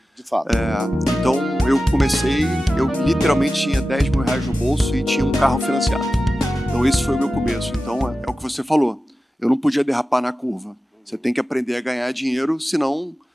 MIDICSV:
0, 0, Header, 1, 5, 480
1, 0, Start_track
1, 0, Key_signature, -6, "minor"
1, 0, Tempo, 534283
1, 480, Time_signature, 4, 2, 24, 8
1, 10131, End_track
2, 0, Start_track
2, 0, Title_t, "Analog synth lead"
2, 0, Program_c, 0, 81
2, 969, Note_on_c, 0, 75, 94
2, 1188, Note_off_c, 0, 75, 0
2, 1214, Note_on_c, 0, 77, 92
2, 1449, Note_on_c, 0, 82, 109
2, 1462, Note_off_c, 0, 77, 0
2, 1804, Note_off_c, 0, 82, 0
2, 1810, Note_on_c, 0, 80, 90
2, 2140, Note_off_c, 0, 80, 0
2, 2175, Note_on_c, 0, 78, 94
2, 2418, Note_on_c, 0, 76, 86
2, 2431, Note_off_c, 0, 78, 0
2, 2583, Note_off_c, 0, 76, 0
2, 2588, Note_on_c, 0, 74, 60
2, 2641, Note_on_c, 0, 75, 79
2, 2655, Note_off_c, 0, 74, 0
2, 3599, Note_off_c, 0, 75, 0
2, 4803, Note_on_c, 0, 75, 90
2, 4910, Note_off_c, 0, 75, 0
2, 5049, Note_on_c, 0, 77, 94
2, 5266, Note_off_c, 0, 77, 0
2, 5290, Note_on_c, 0, 82, 101
2, 5775, Note_on_c, 0, 78, 89
2, 5789, Note_off_c, 0, 82, 0
2, 6012, Note_on_c, 0, 77, 98
2, 6025, Note_off_c, 0, 78, 0
2, 6736, Note_on_c, 0, 75, 83
2, 6749, Note_off_c, 0, 77, 0
2, 6971, Note_on_c, 0, 74, 77
2, 6985, Note_off_c, 0, 75, 0
2, 7683, Note_off_c, 0, 74, 0
2, 10131, End_track
3, 0, Start_track
3, 0, Title_t, "Tine electric piano"
3, 0, Program_c, 1, 4
3, 465, Note_on_c, 1, 54, 75
3, 465, Note_on_c, 1, 61, 70
3, 470, Note_on_c, 1, 63, 73
3, 474, Note_on_c, 1, 65, 70
3, 477, Note_on_c, 1, 70, 90
3, 652, Control_c, 1, 64, 127
3, 662, Note_off_c, 1, 54, 0
3, 662, Note_off_c, 1, 61, 0
3, 664, Note_off_c, 1, 63, 0
3, 666, Note_off_c, 1, 65, 0
3, 668, Note_off_c, 1, 70, 0
3, 718, Note_on_c, 1, 54, 75
3, 718, Note_on_c, 1, 61, 73
3, 723, Note_on_c, 1, 63, 81
3, 724, Note_on_c, 1, 65, 80
3, 727, Note_on_c, 1, 70, 92
3, 1477, Note_off_c, 1, 54, 0
3, 1477, Note_off_c, 1, 61, 0
3, 1479, Note_off_c, 1, 63, 0
3, 1480, Note_off_c, 1, 65, 0
3, 1481, Note_off_c, 1, 70, 0
3, 2395, Note_on_c, 1, 55, 66
3, 2398, Note_on_c, 1, 61, 59
3, 2400, Note_on_c, 1, 63, 63
3, 2403, Note_on_c, 1, 64, 57
3, 2409, Note_on_c, 1, 70, 74
3, 2410, Control_c, 1, 64, 0
3, 2544, Control_c, 1, 64, 127
3, 2586, Note_off_c, 1, 55, 0
3, 2588, Note_off_c, 1, 61, 0
3, 2589, Note_off_c, 1, 63, 0
3, 2590, Note_off_c, 1, 64, 0
3, 2593, Note_off_c, 1, 70, 0
3, 2630, Note_on_c, 1, 52, 56
3, 2635, Note_on_c, 1, 61, 61
3, 2635, Note_on_c, 1, 63, 69
3, 2638, Note_on_c, 1, 64, 68
3, 2645, Note_on_c, 1, 70, 82
3, 2688, Note_on_c, 1, 55, 70
3, 2692, Note_off_c, 1, 52, 0
3, 3394, Note_off_c, 1, 61, 0
3, 3394, Note_off_c, 1, 63, 0
3, 3395, Note_off_c, 1, 64, 0
3, 3399, Note_off_c, 1, 70, 0
3, 3421, Note_off_c, 1, 55, 0
3, 4305, Note_on_c, 1, 56, 83
3, 4308, Note_on_c, 1, 59, 76
3, 4310, Note_on_c, 1, 63, 68
3, 4314, Note_on_c, 1, 66, 77
3, 4319, Note_on_c, 1, 70, 85
3, 4327, Control_c, 1, 64, 0
3, 4466, Control_c, 1, 64, 127
3, 4500, Note_off_c, 1, 56, 0
3, 4502, Note_off_c, 1, 59, 0
3, 4502, Note_off_c, 1, 63, 0
3, 4504, Note_off_c, 1, 66, 0
3, 4507, Note_off_c, 1, 70, 0
3, 4550, Note_on_c, 1, 56, 83
3, 4553, Note_on_c, 1, 59, 86
3, 4555, Note_on_c, 1, 63, 79
3, 4560, Note_on_c, 1, 70, 96
3, 4562, Note_on_c, 1, 66, 86
3, 5310, Note_off_c, 1, 56, 0
3, 5312, Note_off_c, 1, 59, 0
3, 5313, Note_off_c, 1, 63, 0
3, 5315, Note_off_c, 1, 70, 0
3, 5316, Note_off_c, 1, 66, 0
3, 6234, Note_on_c, 1, 56, 66
3, 6235, Note_on_c, 1, 59, 62
3, 6236, Note_on_c, 1, 63, 68
3, 6240, Note_on_c, 1, 65, 64
3, 6243, Note_on_c, 1, 71, 75
3, 6246, Control_c, 1, 64, 0
3, 6423, Note_off_c, 1, 56, 0
3, 6424, Note_off_c, 1, 59, 0
3, 6425, Note_off_c, 1, 63, 0
3, 6427, Note_off_c, 1, 65, 0
3, 6428, Note_off_c, 1, 71, 0
3, 6428, Control_c, 1, 64, 127
3, 6468, Note_on_c, 1, 55, 61
3, 6471, Note_on_c, 1, 59, 64
3, 6475, Note_on_c, 1, 63, 64
3, 6475, Note_on_c, 1, 65, 60
3, 6482, Note_on_c, 1, 71, 84
3, 6525, Note_on_c, 1, 56, 72
3, 6529, Note_off_c, 1, 55, 0
3, 7171, Note_off_c, 1, 56, 0
3, 7175, Note_off_c, 1, 59, 0
3, 7181, Note_off_c, 1, 65, 0
3, 7182, Note_on_c, 1, 56, 72
3, 7186, Note_on_c, 1, 59, 68
3, 7186, Note_on_c, 1, 62, 72
3, 7191, Note_on_c, 1, 70, 77
3, 7192, Note_on_c, 1, 65, 65
3, 7194, Note_off_c, 1, 63, 0
3, 7198, Note_off_c, 1, 71, 0
3, 7207, Control_c, 1, 64, 0
3, 7378, Control_c, 1, 64, 127
3, 7956, Note_off_c, 1, 56, 0
3, 7958, Note_off_c, 1, 59, 0
3, 7958, Note_off_c, 1, 62, 0
3, 7961, Note_off_c, 1, 65, 0
3, 7961, Note_off_c, 1, 70, 0
3, 8165, Control_c, 1, 64, 0
3, 10131, End_track
4, 0, Start_track
4, 0, Title_t, "Fretless electric bass"
4, 0, Program_c, 2, 35
4, 471, Note_on_c, 2, 39, 91
4, 657, Note_off_c, 2, 39, 0
4, 834, Note_on_c, 2, 39, 90
4, 928, Note_off_c, 2, 39, 0
4, 952, Note_on_c, 2, 34, 84
4, 1138, Note_off_c, 2, 34, 0
4, 1679, Note_on_c, 2, 37, 81
4, 1862, Note_off_c, 2, 37, 0
4, 1903, Note_on_c, 2, 34, 72
4, 2092, Note_off_c, 2, 34, 0
4, 2146, Note_on_c, 2, 40, 85
4, 2334, Note_off_c, 2, 40, 0
4, 2395, Note_on_c, 2, 39, 83
4, 2579, Note_off_c, 2, 39, 0
4, 2750, Note_on_c, 2, 39, 95
4, 2844, Note_off_c, 2, 39, 0
4, 2875, Note_on_c, 2, 34, 83
4, 3059, Note_off_c, 2, 34, 0
4, 3595, Note_on_c, 2, 37, 91
4, 3778, Note_off_c, 2, 37, 0
4, 3828, Note_on_c, 2, 34, 65
4, 4014, Note_off_c, 2, 34, 0
4, 4065, Note_on_c, 2, 33, 87
4, 4311, Note_off_c, 2, 33, 0
4, 4311, Note_on_c, 2, 32, 95
4, 4496, Note_off_c, 2, 32, 0
4, 4672, Note_on_c, 2, 32, 94
4, 4765, Note_off_c, 2, 32, 0
4, 4787, Note_on_c, 2, 30, 89
4, 4973, Note_off_c, 2, 30, 0
4, 5515, Note_on_c, 2, 34, 85
4, 5698, Note_off_c, 2, 34, 0
4, 5743, Note_on_c, 2, 30, 77
4, 5930, Note_off_c, 2, 30, 0
4, 5984, Note_on_c, 2, 30, 77
4, 6170, Note_off_c, 2, 30, 0
4, 6232, Note_on_c, 2, 29, 84
4, 6416, Note_off_c, 2, 29, 0
4, 6588, Note_on_c, 2, 29, 84
4, 6682, Note_off_c, 2, 29, 0
4, 6700, Note_on_c, 2, 32, 87
4, 6888, Note_off_c, 2, 32, 0
4, 7192, Note_on_c, 2, 34, 97
4, 7375, Note_off_c, 2, 34, 0
4, 7434, Note_on_c, 2, 32, 84
4, 7678, Note_off_c, 2, 32, 0
4, 7678, Note_on_c, 2, 34, 81
4, 7915, Note_off_c, 2, 34, 0
4, 7915, Note_on_c, 2, 35, 83
4, 8098, Note_off_c, 2, 35, 0
4, 10131, End_track
5, 0, Start_track
5, 0, Title_t, "Drums"
5, 475, Note_on_c, 9, 42, 80
5, 476, Note_on_c, 9, 36, 106
5, 565, Note_off_c, 9, 42, 0
5, 566, Note_off_c, 9, 36, 0
5, 715, Note_on_c, 9, 42, 60
5, 805, Note_off_c, 9, 42, 0
5, 954, Note_on_c, 9, 42, 74
5, 957, Note_on_c, 9, 38, 92
5, 1044, Note_off_c, 9, 42, 0
5, 1047, Note_off_c, 9, 38, 0
5, 1196, Note_on_c, 9, 42, 80
5, 1286, Note_off_c, 9, 42, 0
5, 1436, Note_on_c, 9, 36, 69
5, 1437, Note_on_c, 9, 42, 75
5, 1526, Note_off_c, 9, 36, 0
5, 1527, Note_off_c, 9, 42, 0
5, 1564, Note_on_c, 9, 38, 35
5, 1654, Note_off_c, 9, 38, 0
5, 1676, Note_on_c, 9, 42, 61
5, 1681, Note_on_c, 9, 36, 86
5, 1766, Note_off_c, 9, 42, 0
5, 1770, Note_off_c, 9, 36, 0
5, 1798, Note_on_c, 9, 36, 84
5, 1888, Note_off_c, 9, 36, 0
5, 1919, Note_on_c, 9, 38, 113
5, 1919, Note_on_c, 9, 42, 85
5, 2008, Note_off_c, 9, 38, 0
5, 2009, Note_off_c, 9, 42, 0
5, 2162, Note_on_c, 9, 46, 69
5, 2252, Note_off_c, 9, 46, 0
5, 2399, Note_on_c, 9, 36, 116
5, 2399, Note_on_c, 9, 42, 81
5, 2489, Note_off_c, 9, 36, 0
5, 2489, Note_off_c, 9, 42, 0
5, 2641, Note_on_c, 9, 42, 63
5, 2731, Note_off_c, 9, 42, 0
5, 2878, Note_on_c, 9, 42, 84
5, 2881, Note_on_c, 9, 38, 81
5, 2968, Note_off_c, 9, 42, 0
5, 2971, Note_off_c, 9, 38, 0
5, 3117, Note_on_c, 9, 38, 36
5, 3118, Note_on_c, 9, 42, 84
5, 3206, Note_off_c, 9, 38, 0
5, 3208, Note_off_c, 9, 42, 0
5, 3355, Note_on_c, 9, 36, 66
5, 3356, Note_on_c, 9, 42, 77
5, 3445, Note_off_c, 9, 36, 0
5, 3446, Note_off_c, 9, 42, 0
5, 3592, Note_on_c, 9, 42, 58
5, 3598, Note_on_c, 9, 36, 85
5, 3682, Note_off_c, 9, 42, 0
5, 3688, Note_off_c, 9, 36, 0
5, 3715, Note_on_c, 9, 36, 78
5, 3805, Note_off_c, 9, 36, 0
5, 3840, Note_on_c, 9, 38, 122
5, 3840, Note_on_c, 9, 42, 94
5, 3930, Note_off_c, 9, 38, 0
5, 3930, Note_off_c, 9, 42, 0
5, 3961, Note_on_c, 9, 38, 28
5, 4051, Note_off_c, 9, 38, 0
5, 4077, Note_on_c, 9, 46, 63
5, 4167, Note_off_c, 9, 46, 0
5, 4310, Note_on_c, 9, 42, 85
5, 4314, Note_on_c, 9, 36, 106
5, 4400, Note_off_c, 9, 42, 0
5, 4404, Note_off_c, 9, 36, 0
5, 4553, Note_on_c, 9, 42, 61
5, 4642, Note_off_c, 9, 42, 0
5, 4793, Note_on_c, 9, 42, 87
5, 4796, Note_on_c, 9, 38, 95
5, 4883, Note_off_c, 9, 42, 0
5, 4886, Note_off_c, 9, 38, 0
5, 5035, Note_on_c, 9, 42, 82
5, 5125, Note_off_c, 9, 42, 0
5, 5272, Note_on_c, 9, 36, 64
5, 5272, Note_on_c, 9, 42, 69
5, 5362, Note_off_c, 9, 36, 0
5, 5362, Note_off_c, 9, 42, 0
5, 5402, Note_on_c, 9, 38, 32
5, 5492, Note_off_c, 9, 38, 0
5, 5511, Note_on_c, 9, 42, 53
5, 5516, Note_on_c, 9, 36, 90
5, 5601, Note_off_c, 9, 42, 0
5, 5606, Note_off_c, 9, 36, 0
5, 5633, Note_on_c, 9, 36, 88
5, 5723, Note_off_c, 9, 36, 0
5, 5758, Note_on_c, 9, 38, 116
5, 5758, Note_on_c, 9, 42, 89
5, 5848, Note_off_c, 9, 38, 0
5, 5848, Note_off_c, 9, 42, 0
5, 5880, Note_on_c, 9, 38, 28
5, 5970, Note_off_c, 9, 38, 0
5, 6002, Note_on_c, 9, 46, 72
5, 6092, Note_off_c, 9, 46, 0
5, 6234, Note_on_c, 9, 42, 77
5, 6235, Note_on_c, 9, 36, 117
5, 6324, Note_off_c, 9, 42, 0
5, 6325, Note_off_c, 9, 36, 0
5, 6477, Note_on_c, 9, 42, 60
5, 6567, Note_off_c, 9, 42, 0
5, 6716, Note_on_c, 9, 42, 87
5, 6719, Note_on_c, 9, 38, 90
5, 6806, Note_off_c, 9, 42, 0
5, 6809, Note_off_c, 9, 38, 0
5, 6957, Note_on_c, 9, 36, 90
5, 6962, Note_on_c, 9, 46, 78
5, 7047, Note_off_c, 9, 36, 0
5, 7052, Note_off_c, 9, 46, 0
5, 7195, Note_on_c, 9, 36, 70
5, 7197, Note_on_c, 9, 42, 70
5, 7284, Note_off_c, 9, 36, 0
5, 7286, Note_off_c, 9, 42, 0
5, 7435, Note_on_c, 9, 42, 59
5, 7438, Note_on_c, 9, 36, 86
5, 7525, Note_off_c, 9, 42, 0
5, 7528, Note_off_c, 9, 36, 0
5, 7556, Note_on_c, 9, 36, 80
5, 7645, Note_off_c, 9, 36, 0
5, 7678, Note_on_c, 9, 38, 108
5, 7678, Note_on_c, 9, 42, 98
5, 7768, Note_off_c, 9, 38, 0
5, 7768, Note_off_c, 9, 42, 0
5, 7918, Note_on_c, 9, 36, 69
5, 7919, Note_on_c, 9, 46, 70
5, 8008, Note_off_c, 9, 36, 0
5, 8009, Note_off_c, 9, 46, 0
5, 10131, End_track
0, 0, End_of_file